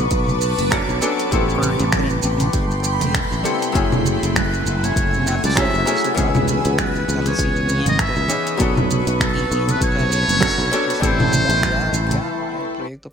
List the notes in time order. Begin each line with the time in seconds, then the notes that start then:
Already playing: F#3 B3 C#4 D4 A4 B4 A5 C#6 D6
0.11 B1, kick, closed hi-hat, shaker
0.28 low conga, shaker
0.41 shaker
0.58 F#1, closed hi-hat, high conga, shaker
0.71 F#3 B3 C#4 D4 A4, finger snap, kick, closed hi-hat, shaker
0.89 B1, shaker
1.01 F#3 B3 C#4 D4 A4, closed hi-hat, shaker
1.19 closed hi-hat, shaker
1.31 A1 G3 A3 B3 C4 E4 A4 G5 B5 C6, kick, closed hi-hat, shaker
1.49 shaker
1.63 closed hi-hat, low conga, shaker
1.79 A1, closed hi-hat, shaker
1.92 finger snap, kick, high conga, shaker
2.10 shaker
2.23 A1, shaker
2.40 closed hi-hat, low conga, shaker
2.53 G1, kick, closed hi-hat, shaker
2.71 shaker
2.84 shaker
3.01 E1, closed hi-hat, high conga, low conga, shaker
3.15 finger snap, kick, closed hi-hat, shaker
3.32 A1, shaker
3.44 G3 B3 C4 E4 A4, closed hi-hat, shaker
3.62 closed hi-hat, shaker
3.72 F#1 F#3 A3 C#4 E4 F#5 G#5 E6, kick, closed hi-hat, shaker
3.76 G#4
3.92 low conga, shaker
4.05 closed hi-hat, low conga, shaker
4.23 F#1, closed hi-hat, shaker
4.36 B4, finger snap, kick, high conga, shaker
4.54 shaker
4.66 F#1, shaker
4.84 C#5, closed hi-hat, low conga, shaker
4.96 F#1, kick, closed hi-hat, shaker
5.14 low conga, shaker
5.27 shaker
5.44 C#2 D5, closed hi-hat, high conga, shaker
5.55 F#3 A3 C#4 E4 G#4 E5, finger snap, kick, closed hi-hat, shaker
5.74 F#1, shaker
5.85 F#3 A3 C#4 E4 G#4, closed hi-hat, shaker
6.04 closed hi-hat, shaker
6.15 C#2 E3 B3 C#4 D#4 G#4 B4 C#6 D#6, kick, closed hi-hat, shaker
6.35 low conga, shaker
6.48 closed hi-hat, low conga, shaker
6.65 C#2, closed hi-hat, shaker
6.78 B4, finger snap, kick, high conga, shaker
6.96 shaker
7.08 C#2, shaker
7.26 C#5, closed hi-hat, low conga, shaker
7.39 C#2, kick, closed hi-hat, shaker
7.56 shaker
7.69 shaker
7.86 G#1 D#5, closed hi-hat, high conga, low conga, shaker
7.99 E5, finger snap, kick, closed hi-hat, shaker
8.16 C#2, shaker
8.28 E3 B3 C#4 D#4 G#4, closed hi-hat, shaker
8.47 closed hi-hat, shaker
8.57 B1 F#3 B3 C#4 D4 A4 A5, kick, closed hi-hat, shaker
8.77 low conga, shaker
8.91 closed hi-hat, low conga, shaker
9.07 B1, closed hi-hat, shaker
9.20 A4, finger snap, kick, high conga, shaker
9.38 shaker
9.51 B1, shaker
9.68 B4, closed hi-hat, low conga, shaker
9.81 B1 C#5, kick, closed hi-hat, shaker
9.99 low conga, shaker
10.12 shaker
10.28 F#1, closed hi-hat, high conga, shaker
10.40 F#3 B3 C#4 D4 A4, finger snap, kick, closed hi-hat, shaker
10.58 B1, shaker
10.71 F#3 B3 C#4 D4 A4, closed hi-hat, shaker
10.90 closed hi-hat, shaker
11.00 A1 G3 A3 C4 E4 A4 G5 B5 C6, kick, closed hi-hat, shaker
11.04 C5
11.20 low conga, shaker
11.33 closed hi-hat, low conga, shaker
11.49 A1, closed hi-hat, shaker
11.63 finger snap, kick, high conga, shaker
11.80 shaker
11.93 A1, closed hi-hat, shaker
12.10 closed hi-hat, low conga, shaker